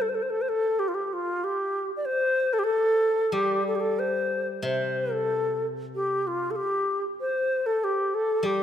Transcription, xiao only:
0.01 0.11 A4 medium
0.09 0.16 C5 medium
0.15 0.24 A4 medium
0.23 0.31 C5 medium
0.30 0.43 A4 medium
0.42 0.50 C5 medium
0.49 0.81 A4 medium
0.79 0.90 G4 medium
0.88 0.96 F4 medium
0.94 1.07 G4 medium
1.07 1.15 G4 medium
1.13 1.45 F4 medium
1.44 1.91 G4 medium
1.97 2.07 D5 medium
2.05 2.55 C5 medium
2.53 2.60 A4 medium
2.59 2.65 G4 medium
2.64 3.35 A4 medium
3.33 3.66 G4 medium
3.67 3.77 A4 medium
3.75 3.82 G4 medium
3.80 4.01 A4 medium
3.99 4.48 C5 medium
4.64 5.14 C5 medium
5.12 5.66 A4 medium
5.95 6.29 G4 medium
6.27 6.52 F4 medium
6.51 6.57 A4 medium
6.56 7.04 G4 medium
7.21 7.68 C5 medium
7.66 7.85 A4 medium
7.84 8.16 G4 medium
8.14 8.47 A4 medium
8.46 8.63 G4 medium

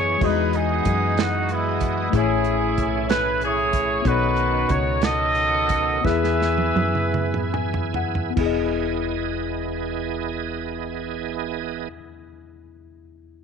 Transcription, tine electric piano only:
0.00 0.22 E3 medium
0.00 0.16 B3 medium
0.00 0.17 E4 medium
0.00 0.18 G#4 medium
0.00 0.23 D#5 medium
0.18 0.26 G3 soft
0.18 2.09 G#4 medium
0.22 1.13 E3 medium
0.22 2.11 G#3 medium
0.22 2.10 F#4 medium
0.22 2.11 D#5 medium
2.10 3.05 A2 medium
2.10 4.00 A3 medium
2.10 4.01 E4 soft
2.15 4.02 G#4 medium
2.15 4.03 C#5 medium
4.02 4.99 B2 medium
4.02 5.99 B3 medium
4.02 6.00 D#4 medium
4.07 6.02 A4 medium
4.07 6.03 C#5 medium
6.01 8.29 B3 medium
6.01 8.33 E4 soft
6.05 7.11 E3 medium
6.05 8.34 G#4 soft
6.05 8.35 E5 medium
7.54 7.92 G#5 medium
7.96 8.35 F#5 medium
8.31 11.81 B3 medium
8.36 11.88 E2 medium
8.36 11.86 E4 medium
8.41 11.91 G#4 medium
8.46 11.96 D#5 medium

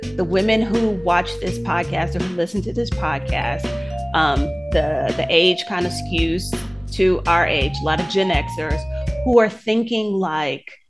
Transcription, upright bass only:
0.02 1.43 G1 medium
1.47 1.79 A#1 loud
1.83 2.15 C#2 medium
2.56 2.88 A#1 medium
2.92 4.33 C2 loud
4.37 4.68 D2 loud
4.72 5.23 C2 loud
5.81 7.22 G1 loud
7.26 7.57 A#1 medium
7.62 7.93 C#2 medium
8.34 8.66 A#1 medium
8.71 9.33 C2 loud

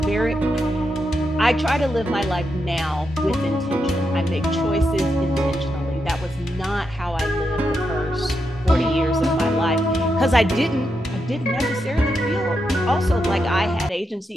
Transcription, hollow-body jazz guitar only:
0.41 1.10 F#3 medium
0.41 1.10 B3 medium
0.41 1.10 D#4 medium
2.06 2.21 F#3 medium
2.06 2.22 B3 medium
2.06 2.22 E4 medium
3.71 4.40 F#3 medium
3.71 4.40 B3 medium
3.71 4.41 E4 medium
5.36 5.52 E3 medium
5.36 5.52 D4 medium
5.36 5.52 G#4 medium
5.36 5.52 C#5 medium
7.58 7.73 G#3 medium
7.58 7.73 C#4 medium
7.58 7.74 D#4 medium
9.40 9.74 G#3 medium
9.40 9.74 B3 medium
9.40 9.75 E4 medium
10.51 11.05 F#3 medium
10.51 11.05 A#3 medium
10.51 11.06 E4 medium
10.51 11.06 G#4 medium
11.97 12.66 G#3 medium
11.97 12.67 C#4 medium
11.97 12.67 D#4 medium
13.25 13.59 F3 medium
13.25 13.60 B3 soft
13.25 13.60 D#4 medium
13.25 13.60 A4 medium

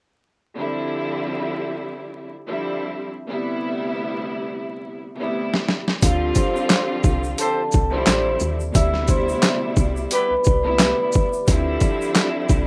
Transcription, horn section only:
7.41 7.62 C4 loud
7.41 7.62 G4 loud
7.41 7.62 A4 medium
7.41 7.62 C5 loud
10.13 10.34 B3 loud
10.13 10.34 E4 loud
10.13 10.34 G4 loud
10.13 10.34 B4 loud

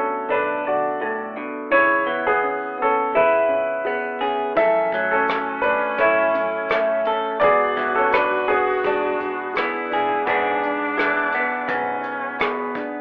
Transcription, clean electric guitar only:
0.00 1.36 B2 soft
0.00 1.68 F#3 soft
0.00 1.73 A3 soft
0.00 1.70 A4 soft
0.30 1.68 D4 soft
1.02 1.37 A2 soft
1.37 1.72 B2 soft
1.72 2.08 C#3 soft
2.07 4.94 E3 soft
3.15 4.60 E4 medium
3.87 4.53 B3 soft
4.21 4.52 G#4 soft
4.57 7.41 F#2 soft
4.94 7.38 F#3 medium
6.00 8.86 E4 medium
6.71 7.42 A3 soft
7.07 7.38 A4 soft
7.42 10.22 G#2 soft
7.76 10.97 E3 medium
8.86 10.23 D4 medium
9.59 10.24 B3 soft
9.93 10.23 G#4 medium
10.27 11.67 G#2 medium
10.27 11.34 B3 soft
10.27 10.63 D4 soft
10.27 13.00 G#4 soft
10.98 13.00 E3 soft
11.35 13.00 B3 soft
11.68 13.00 G#2 medium
12.40 12.75 B2 medium

